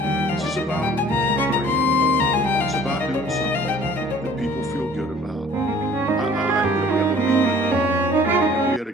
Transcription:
0.01 1.08 D#2 medium
0.01 0.29 G3 medium
0.01 0.30 G5 medium
0.21 0.49 G3 soft
0.29 0.35 F3 medium
0.29 0.42 F5 medium
0.39 0.48 D3 medium
0.39 0.68 D#4 soft
0.39 0.55 D5 medium
0.56 0.63 D#3 medium
0.56 0.85 G3 soft
0.56 0.61 D#5 medium
0.70 0.83 F3 medium
0.70 0.82 F5 medium
0.75 1.04 A#2 soft
0.83 0.97 G3 medium
0.83 0.88 G5 medium
0.93 1.11 G3 medium
0.97 1.12 G#3 medium
0.97 1.03 G#5 medium
1.10 1.63 C#2 medium
1.10 1.37 A#3 medium
1.10 1.37 A#5 medium
1.29 1.58 G#3 medium
1.37 1.51 C#4 medium
1.37 1.43 C#6 medium
1.47 1.64 A#3 medium
1.47 1.63 F4 soft
1.47 1.63 A#4 soft
1.53 1.58 A#5 medium
1.64 2.18 D#2 medium
1.64 2.20 C4 medium
1.64 2.21 C6 medium
1.83 2.12 G3 soft
2.02 2.18 D#4 soft
2.02 2.18 A#4 soft
2.19 3.25 C#2 medium
2.19 2.33 A#3 medium
2.19 2.35 A#5 medium
2.32 2.48 G#3 medium
2.32 2.46 G#5 medium
2.37 2.66 G3 soft
2.46 2.62 G3 medium
2.46 2.62 G5 medium
2.55 2.84 D#4 medium
2.60 2.73 F3 medium
2.60 2.73 F5 medium
2.73 2.79 G3 medium
2.73 3.02 G3 soft
2.73 2.79 G5 medium
2.86 2.99 F3 medium
2.86 2.99 F5 medium
2.91 3.20 C#3 soft
3.00 3.06 D#3 medium
3.00 3.06 D#5 medium
3.09 3.28 G3 soft
3.14 3.30 C#3 medium
3.14 3.19 C#5 medium
3.27 3.81 C2 medium
3.27 3.57 D#3 medium
3.27 3.56 D#5 medium
3.45 3.75 G#3 soft
3.55 3.70 F3 medium
3.55 3.68 F5 medium
3.64 3.81 D#4 soft
3.64 3.81 C5 soft
3.68 3.84 G3 medium
3.68 3.74 G5 medium
3.82 4.38 C#2 soft
3.82 3.97 F3 medium
3.82 3.96 F5 medium
3.97 4.12 D#3 medium
3.97 4.03 D#5 medium
4.01 4.32 G#3 soft
4.11 4.25 C#3 medium
4.11 4.16 C#5 medium
4.20 4.37 A#3 soft
4.20 4.38 A#4 soft
4.25 4.41 C3 soft
4.25 4.31 C5 medium
4.39 4.95 D#2 soft
4.39 4.97 A#2 medium
4.39 4.95 A#4 medium
4.58 4.89 G#3 soft
4.77 4.94 A#3 soft
4.77 4.95 A#4 soft
4.97 5.51 D#2 soft
5.15 5.45 G3 soft
5.35 5.51 A#3 soft
5.35 5.52 A#4 soft
5.52 6.59 G#2 medium
5.52 5.66 C4 medium
5.52 6.09 G#4 medium
5.68 5.73 A#3 medium
5.72 6.01 D#3 soft
5.81 5.87 C4 medium
5.90 6.19 C4 soft
5.94 6.10 C#4 medium
6.07 6.37 G#3 medium
6.07 6.24 D#4 medium
6.07 6.64 C5 medium
6.22 6.35 G4 medium
6.27 6.56 C4 soft
6.35 6.51 F4 medium
6.44 6.62 G#4 medium
6.49 6.65 G#4 medium
6.63 7.68 G2 medium
6.63 6.92 G4 medium
6.63 7.17 A#4 medium
6.81 7.10 G3 medium
6.91 7.17 D#4 medium
6.99 7.28 D#4 medium
7.17 7.46 A#3 medium
7.17 7.47 C4 loud
7.17 7.73 D#5 medium
7.35 7.64 D#4 medium
7.45 7.74 A#3 medium
7.53 7.71 G4 medium
7.71 8.76 F2 medium
7.71 8.13 C#4 loud
7.71 8.25 C#5 medium
7.89 8.19 F3 medium
8.08 8.37 C#4 medium
8.13 8.26 D#4 loud
8.26 8.56 G#3 medium
8.26 8.40 F4 loud
8.26 8.76 G#4 medium
8.41 8.75 C#4 medium
8.41 8.47 D#4 medium
8.56 8.76 C#4 medium
8.64 8.76 G#4 medium

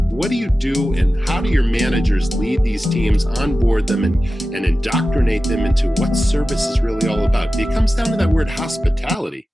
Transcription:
0.00 9.14 B3 medium
0.00 9.14 G4 medium
0.00 0.48 E5 medium
0.23 0.37 E3 medium
0.23 0.37 G3 medium
0.23 0.37 B3 medium
0.23 open hi-hat medium
0.49 4.65 A4 loud
0.49 kick loud
0.75 0.89 E3 medium
0.75 0.89 G3 medium
0.75 0.89 B3 loud
0.75 open hi-hat medium
0.89 1.10 E1 loud
1.01 kick loud
1.15 1.37 E1 medium
1.27 1.76 E3 medium
1.27 1.76 G3 medium
1.27 1.76 B3 medium
1.27 open hi-hat medium
1.41 1.76 E1 loud
1.53 kick loud
1.79 2.28 E1 loud
1.79 1.90 E3 medium
1.79 1.90 G3 medium
1.79 1.90 B3 loud
1.79 open hi-hat medium
1.94 2.14 E3 loud
1.94 2.14 G3 medium
1.94 2.14 B3 loud
2.05 kick loud
2.31 2.43 D1 medium
2.31 2.46 E3 medium
2.31 2.46 G3 medium
2.31 2.46 B3 medium
2.31 open hi-hat medium
2.57 kick loud
2.83 2.98 E3 medium
2.83 2.98 G3 medium
2.83 2.98 B3 loud
2.83 open hi-hat medium
2.98 3.19 E1 loud
3.10 kick loud
3.24 3.45 E1 medium
3.36 3.85 E3 medium
3.36 3.85 G3 medium
3.36 3.85 B3 medium
3.36 open hi-hat medium
3.50 3.85 E1 loud
3.62 kick loud
3.88 3.99 E3 medium
3.88 3.99 G3 medium
3.88 3.99 B3 loud
3.88 open hi-hat medium
4.02 4.12 E2 medium
4.02 4.22 E3 medium
4.02 4.22 G3 medium
4.02 4.22 B3 loud
4.14 4.26 E2 medium
4.14 kick loud
4.40 4.54 E3 medium
4.40 4.54 G3 medium
4.40 4.54 B3 medium
4.40 open hi-hat medium
4.66 8.82 E5 loud
4.66 kick loud
4.92 5.07 E3 medium
4.92 5.07 G3 medium
4.92 5.07 B3 medium
4.92 open hi-hat medium
5.07 5.28 E1 loud
5.18 kick loud
5.33 5.54 E1 medium
5.44 5.94 E3 medium
5.44 5.94 G3 medium
5.44 5.94 B3 medium
5.44 open hi-hat medium
5.59 5.93 E1 medium
5.70 kick loud
5.96 6.46 E1 loud
5.96 6.08 E3 medium
5.96 6.08 G3 medium
5.96 6.08 B3 loud
5.96 open hi-hat medium
6.11 6.31 E3 medium
6.11 6.31 G3 medium
6.11 6.31 B3 loud
6.23 kick loud
6.49 6.61 D1 medium
6.49 6.63 E3 medium
6.49 6.63 G3 medium
6.49 6.63 B3 medium
6.49 open hi-hat medium
6.75 kick loud
7.01 7.15 E3 medium
7.01 7.15 G3 medium
7.01 7.15 B3 loud
7.01 open hi-hat medium
7.15 7.37 E1 loud
7.27 kick loud
7.41 7.63 E1 medium
7.53 8.02 E3 medium
7.53 8.02 G3 medium
7.53 8.02 B3 medium
7.53 open hi-hat medium
7.67 8.02 E1 loud
7.79 kick loud
8.05 8.16 E3 medium
8.05 8.16 G3 medium
8.05 8.16 B3 loud
8.05 open hi-hat medium
8.20 8.29 E2 medium
8.20 8.40 E3 loud
8.20 8.40 G3 medium
8.20 8.40 B3 loud
8.31 8.43 E2 medium
8.31 kick loud
8.57 8.72 E3 medium
8.57 8.72 G3 medium
8.57 8.72 B3 medium
8.57 open hi-hat medium
8.83 9.14 B4 medium
8.83 kick loud
9.10 9.14 E3 medium
9.10 9.14 G3 medium
9.10 9.14 B3 loud
9.10 open hi-hat medium

